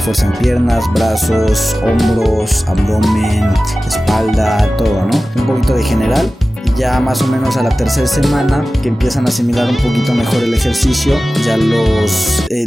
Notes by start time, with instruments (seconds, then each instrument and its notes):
Already playing: tonewheel organ G#3 B3 D4 E4 G#5
0.08 muted clean electric guitar stroke
0.17 fingered electric bass E2, tonewheel organ G#3 B3 D4 F#4 C#5, muted clean electric guitar stroke, kick, closed hi-hat
0.34 clean electric guitar G#3 D4 F#4, snare
0.43 fingered electric bass E1, tonewheel organ G#3 B3 D4 F#4, kick, closed hi-hat
0.59 muted clean electric guitar stroke
0.70 clean electric guitar E3 G#3 D4 F#4, kick, closed hi-hat
0.77 upright piano A#5
0.81 fingered electric bass E2, upright piano B5, muted clean electric guitar stroke
0.96 upright piano G5, snare, closed hi-hat, tambourine
1.11 upright piano F#5, muted clean electric guitar stroke
1.21 fingered electric bass E2, clean electric guitar E3 G#3 D4 F#4, tonewheel organ G#3 B3 D4 F#4, closed hi-hat
1.31 upright piano E5
1.37 muted clean electric guitar stroke
1.48 fingered electric bass G#1, upright piano C#5, muted clean electric guitar stroke, kick, closed hi-hat
1.68 upright piano B4
1.74 muted clean electric guitar stroke, closed hi-hat
1.86 fingered electric bass E1, clean electric guitar E3 G#3 D4 F#4, upright piano G4
1.99 clean electric guitar E3 G#3 D4 F#4, upright piano F#4, snare, closed hi-hat, tambourine
2.14 muted clean electric guitar stroke
2.21 upright piano G#4
2.26 fingered electric bass E2, muted clean electric guitar stroke, kick, closed hi-hat
2.40 clean electric guitar G#3 D4 F#4
2.51 fingered electric bass E1, tonewheel organ G#3 B3 D4 F#4, kick, closed hi-hat
2.66 tonewheel organ G#3 B3 D4 F#4, muted clean electric guitar stroke
2.77 clean electric guitar E3 G#3 D4 F#4, kick, closed hi-hat
2.91 fingered electric bass E2, muted clean electric guitar stroke
3.01 upright piano A#5, snare, closed hi-hat, tambourine
3.07 upright piano B5
3.19 muted clean electric guitar stroke
3.24 upright piano F#5
3.29 fingered electric bass E2, clean electric guitar E3 G#3 D4 F#4, closed hi-hat
3.41 tonewheel organ G#3 B3 D4, upright piano E5
3.46 tonewheel organ F#4
3.54 fingered electric bass G#1, upright piano A#5, muted clean electric guitar stroke, kick, closed hi-hat
3.58 upright piano B5
3.76 upright piano F#5
3.81 muted clean electric guitar stroke, closed hi-hat
3.92 clean electric guitar D4 F#4, upright piano E5
3.96 fingered electric bass E1, clean electric guitar E3 G#3
4.06 clean electric guitar E3 G#3 D4 F#4, tonewheel organ G#3 B3 D4 F#4, snare, closed hi-hat, tambourine
4.11 upright piano B5
4.20 muted clean electric guitar stroke
4.28 upright piano F#5, muted clean electric guitar stroke
4.33 fingered electric bass E2, tonewheel organ G#3 B3 D4 F#4, kick, closed hi-hat
4.46 clean electric guitar G#3 D4 F#4, upright piano E5, snare
4.59 fingered electric bass A1, clean electric guitar A2 G3 B3 C#4, tonewheel organ G3 B3 C#4 E4, upright piano C#5, kick, closed hi-hat
4.73 muted clean electric guitar stroke
4.85 clean electric guitar A2 G3 B3 C#4, kick, closed hi-hat
5.00 fingered electric bass A2, muted clean electric guitar stroke
5.12 snare, closed hi-hat, tambourine
5.26 muted clean electric guitar stroke
5.37 clean electric guitar A2 G3 B3 C#4, fingered electric bass A2, tonewheel organ G3 B3 C#4 E4, closed hi-hat
5.63 fingered electric bass C#2, muted clean electric guitar stroke, kick, closed hi-hat
5.89 muted clean electric guitar stroke, closed hi-hat
6.03 fingered electric bass A1, clean electric guitar A2 G3 B3 C#4
6.15 clean electric guitar A2 G3 B3 C#4, snare, closed hi-hat, tambourine
6.29 muted clean electric guitar stroke
6.41 fingered electric bass A2, muted clean electric guitar stroke, kick, closed hi-hat
6.57 clean electric guitar G3 B3 C#4
6.67 fingered electric bass A1, tonewheel organ G3 B3 C#4 E4, kick, closed hi-hat
6.82 tonewheel organ G3 B3 C#4 E4, muted clean electric guitar stroke
6.93 clean electric guitar A2 G3 B3 C#4, kick, closed hi-hat
7.08 fingered electric bass A2, muted clean electric guitar stroke
7.19 upright piano C#6, snare, closed hi-hat, tambourine
7.34 muted clean electric guitar stroke
7.45 fingered electric bass A2, clean electric guitar A2 G3 B3 C#4, upright piano B5, closed hi-hat
7.59 tonewheel organ G3 B3 C#4 E4, upright piano A5, muted clean electric guitar stroke
7.71 fingered electric bass C#2, upright piano F#5, muted clean electric guitar stroke, kick, closed hi-hat
7.86 upright piano E5
7.97 upright piano C#5, muted clean electric guitar stroke, closed hi-hat
8.11 fingered electric bass A1, clean electric guitar A2 G3 B3 C#4, upright piano B4
8.22 clean electric guitar A2 G3 B3 C#4, tonewheel organ G3 B3 C#4 E4, upright piano A4, snare, closed hi-hat, tambourine
8.38 upright piano F#4, muted clean electric guitar stroke
8.49 fingered electric bass A2, tonewheel organ G3 B3 C#4 E4, upright piano C#4 A4, muted clean electric guitar stroke, kick, closed hi-hat
8.63 clean electric guitar G3 B3 C#4, snare
8.74 clean electric guitar A2 G3 B3 C#4, fingered electric bass A2, tonewheel organ G3 B3 C#4 E4, kick, closed hi-hat
8.89 muted clean electric guitar stroke
9.00 clean electric guitar A2 G3 B3 C#4, kick, closed hi-hat
9.15 fingered electric bass A2, muted clean electric guitar stroke
9.26 snare, closed hi-hat, tambourine
9.41 muted clean electric guitar stroke
9.53 clean electric guitar A2 G3 B3 C#4, fingered electric bass A2, tonewheel organ G3 B3 C#4 E4, closed hi-hat
9.57 lead electric guitar G4
9.67 lead electric guitar A4, muted clean electric guitar stroke
9.78 fingered electric bass C#3, muted clean electric guitar stroke, kick, closed hi-hat
10.04 muted clean electric guitar stroke, closed hi-hat
10.18 clean electric guitar A2 G3 B3 C#4, fingered electric bass A2
10.23 lead electric guitar G4
10.29 clean electric guitar A2 G3 B3 C#4, snare, closed hi-hat, tambourine
10.34 lead electric guitar A4
10.44 muted clean electric guitar stroke
10.56 fingered electric bass D#2, muted clean electric guitar stroke, kick, closed hi-hat
10.61 lead electric guitar G4
10.70 clean electric guitar G3 B3 C#4, snare
10.81 fingered electric bass D2, clean electric guitar D3 F#3 C4 E4, tonewheel organ F#3 A3 C4 E4, kick, closed hi-hat
10.87 lead electric guitar E4
10.96 tonewheel organ F#3 A3 C4 E4, muted clean electric guitar stroke
11.08 clean electric guitar D3 F#3 C4 E4, kick, snare, closed hi-hat
11.12 lead electric guitar F#4
11.23 fingered electric bass D3, muted clean electric guitar stroke
11.35 snare, closed hi-hat, tambourine
11.48 muted clean electric guitar stroke
11.60 clean electric guitar D3 F#3 C4 E4, fingered electric bass D3, closed hi-hat
11.75 tonewheel organ F#3 A3 C4 E4, muted clean electric guitar stroke
11.85 fingered electric bass F#2, muted clean electric guitar stroke, kick, closed hi-hat
12.12 muted clean electric guitar stroke, closed hi-hat
12.26 fingered electric bass D2, clean electric guitar D3 F#3 C4 E4
12.37 clean electric guitar D3 F#3 C4 E4, tonewheel organ F#3 A3 C4 E4, snare, closed hi-hat, tambourine